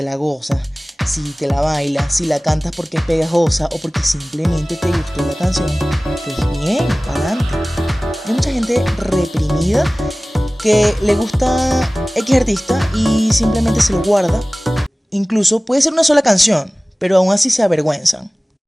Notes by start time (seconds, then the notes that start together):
0.51 kick
0.64 closed hi-hat
0.76 open hi-hat
0.89 closed hi-hat
1.00 kick, clap
1.14 closed hi-hat
1.25 open hi-hat
1.38 closed hi-hat
1.50 kick
1.63 closed hi-hat
1.74 open hi-hat
1.87 closed hi-hat
1.98 kick, clap
2.24 open hi-hat
2.36 closed hi-hat
2.48 kick
2.61 closed hi-hat
2.73 open hi-hat
2.86 closed hi-hat
2.97 kick, clap
3.10 closed hi-hat
3.22 open hi-hat
3.35 closed hi-hat
3.47 kick
3.59 closed hi-hat
3.71 open hi-hat
3.84 closed hi-hat
3.95 kick, clap
4.09 closed hi-hat
4.20 open hi-hat
4.33 closed hi-hat
4.45 F#1 E4 F#4 A4 C#5 E5 E6, kick, closed hi-hat, tambourine
4.57 closed hi-hat, tambourine
4.69 closed hi-hat, open hi-hat
4.82 F#1 E4 F#4 A4 C#5, closed hi-hat, tambourine
4.94 kick, snare, clap, open hi-hat
5.07 closed hi-hat, tambourine
5.19 D2 D4 E4 F#4 C#5, closed hi-hat, open hi-hat
5.32 closed hi-hat, tambourine
5.43 kick, closed hi-hat, tambourine
5.56 D2 D4 E4 F#4 C#5, snare, closed hi-hat, tambourine
5.68 closed hi-hat, open hi-hat
5.80 D2 D4 E4 F#4 C#5, snare, closed hi-hat, tambourine
5.92 kick, snare, clap, closed hi-hat, tambourine
6.05 D2 D4 E4 F#4 C#5, snare, tambourine
6.17 closed hi-hat, open hi-hat
6.30 closed hi-hat, tambourine
6.41 B1 D4 F#4 A4 B4, kick, closed hi-hat, tambourine, noise sweep
6.54 closed hi-hat, tambourine
6.66 closed hi-hat, open hi-hat
6.79 B1 D4 F#4 A4 B4, snare, closed hi-hat, tambourine
6.90 kick, snare, clap, closed hi-hat, tambourine
7.04 snare, closed hi-hat, tambourine
7.15 E1 E4 F#4 G#4 D5, snare, closed hi-hat, open hi-hat
7.28 closed hi-hat, tambourine
7.39 kick, closed hi-hat, tambourine
7.53 E1 E4 F#4 G#4 D5, closed hi-hat, tambourine
7.65 closed hi-hat, open hi-hat
7.77 E1 E4 F#4 G#4 D5, closed hi-hat, tambourine
7.89 kick, snare, clap, closed hi-hat, tambourine
8.01 E1 E4 F#4 G#4 D5, closed hi-hat, tambourine
8.14 closed hi-hat, open hi-hat
8.27 closed hi-hat, tambourine
8.38 F#1 E4 F#4 A4 C#5, kick, crash, tambourine, shaker
8.52 tambourine
8.63 open hi-hat, high woodblock, shaker
8.76 F#1 E4 F#4 A4 C#5, closed hi-hat, tambourine, shaker
8.87 kick, clap, shaker
9.00 closed hi-hat, tambourine, high woodblock
9.12 D2 D4 E4 F#4 C#5, open hi-hat, shaker
9.25 closed hi-hat, tambourine, shaker
9.36 kick, tambourine, shaker
9.49 D2 D4 E4 F#4 C#5, closed hi-hat, tambourine
9.61 open hi-hat, shaker
9.74 D2 D4 E4 F#4 C#5, closed hi-hat, tambourine, shaker
9.85 kick, clap, tambourine, shaker
9.99 D2 D4 E4 F#4 C#5, closed hi-hat, tambourine
10.10 open hi-hat, shaker
10.23 closed hi-hat, tambourine, shaker
10.35 B1 D4 F#4 A4 B4, kick, tambourine, shaker
10.48 closed hi-hat, tambourine
10.60 open hi-hat, high woodblock, shaker
10.72 B1 D4 F#4 A4 B4, closed hi-hat, tambourine, shaker
10.84 kick, clap, tambourine, shaker
10.97 closed hi-hat, tambourine
11.09 E1 E4 F#4 G#4 D5, open hi-hat, shaker
11.21 closed hi-hat, tambourine, shaker
11.33 kick, tambourine, shaker
11.46 E1 E4 F#4 G#4 D5, closed hi-hat, tambourine
11.58 open hi-hat, shaker
11.71 E1 E4 F#4 G#4 D5, closed hi-hat, tambourine, shaker
11.82 kick, clap, shaker
11.95 E2 E4 F#4 G#4 D5, closed hi-hat, tambourine
12.07 open hi-hat, shaker
12.20 closed hi-hat, tambourine, high woodblock, shaker
12.32 F#1 E4 F#4 A4 C#5, kick, shaker
12.45 tambourine
12.56 open hi-hat, high woodblock, shaker
12.69 F#2 E4 F#4 A4 C#5, closed hi-hat, tambourine, shaker
12.81 kick, clap, tambourine, shaker
12.94 closed hi-hat, tambourine, high woodblock
13.05 D2 D4 E4 F#4 C#5, open hi-hat, shaker
13.18 closed hi-hat, tambourine, shaker
13.30 kick, tambourine, shaker
13.43 D2 D4 E4 F#4 C#5, closed hi-hat, tambourine
13.55 open hi-hat, shaker
13.68 D2 D4 E4 F#4 C#5, closed hi-hat, tambourine, shaker
13.79 kick, clap, shaker
13.92 D2 D4 E4 F#4 C#5, closed hi-hat, tambourine
14.04 open hi-hat, shaker
14.16 closed hi-hat, tambourine, shaker
14.28 B1 D4 F#4 A4 B4, kick, tambourine, shaker
14.41 closed hi-hat, tambourine
14.53 open hi-hat, high woodblock, shaker
14.66 B1 D4 F#4 A4 B4, closed hi-hat, tambourine, shaker
14.77 kick, clap, shaker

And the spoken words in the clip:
la gozas, si te la bailas, si la cantas porque es pegajosa o porque simplemente te gustó la canción, pues bien, pa'lante. Hay mucha gente reprimida que le gusta X artista y simplemente se lo guarda. Incluso puede ser una sola canción, pero aún así se avergüenzan.